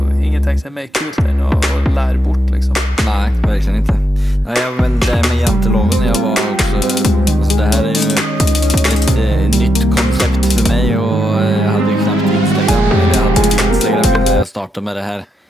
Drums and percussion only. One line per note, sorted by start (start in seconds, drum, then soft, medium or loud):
0.95 snare loud
0.95 clap loud
1.63 snare medium
1.63 clap medium
2.76 snare loud
2.76 clap loud
2.99 snare medium
2.99 clap medium
4.56 snare loud
4.56 clap loud
5.02 snare medium
5.24 snare medium
5.24 clap medium
5.47 closed hi-hat medium
5.92 closed hi-hat medium
6.15 closed hi-hat medium
6.37 snare loud
6.37 clap loud
6.37 closed hi-hat medium
6.59 snare medium
6.59 clap medium
6.59 closed hi-hat medium
6.82 closed hi-hat soft
6.90 closed hi-hat medium
6.97 closed hi-hat medium
7.05 closed hi-hat medium
7.27 closed hi-hat medium
7.50 closed hi-hat medium
7.72 closed hi-hat medium
7.95 closed hi-hat medium
7.95 open hi-hat medium
8.02 closed hi-hat medium
8.10 closed hi-hat medium
8.17 snare loud
8.17 clap loud
8.17 closed hi-hat medium
8.40 closed hi-hat soft
8.47 closed hi-hat medium
8.55 closed hi-hat medium
8.62 closed hi-hat soft
8.70 closed hi-hat medium
8.77 closed hi-hat medium
8.85 snare medium
8.85 clap medium
8.85 closed hi-hat medium
8.85 open hi-hat soft
8.91 closed hi-hat medium
8.96 closed hi-hat soft
9.02 closed hi-hat soft
9.08 closed hi-hat medium
9.53 closed hi-hat medium
9.75 closed hi-hat medium
9.98 snare loud
9.98 clap loud
9.98 closed hi-hat medium
10.20 snare medium
10.20 clap medium
10.20 closed hi-hat medium
10.43 closed hi-hat soft
10.50 closed hi-hat medium
10.58 closed hi-hat medium
10.65 closed hi-hat medium
12.68 closed hi-hat medium
13.14 closed hi-hat medium
13.36 closed hi-hat soft
13.44 closed hi-hat medium
13.51 closed hi-hat medium
13.59 snare loud
13.59 clap loud
13.59 closed hi-hat medium
13.81 closed hi-hat medium
14.04 closed hi-hat medium
14.15 cross-stick medium
14.26 closed hi-hat medium